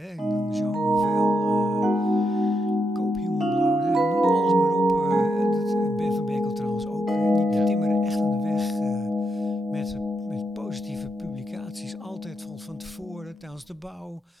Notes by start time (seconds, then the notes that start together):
0.18 G#3 B3 D#4 D#5
0.74 A#4 A#5
1.02 G#3 B3 D#4 G#4 G#5
1.82 G#3 B3 D#4 F#4 F#5
3.40 C#4 D#4 F4 F5
3.95 B4 B5
4.23 F#3 C#4 G#4 A#4 A#5
5.11 G#3 B3 G#4 A#4 G#5
7.07 G#3 D#4 B4 D#5 F5 G#5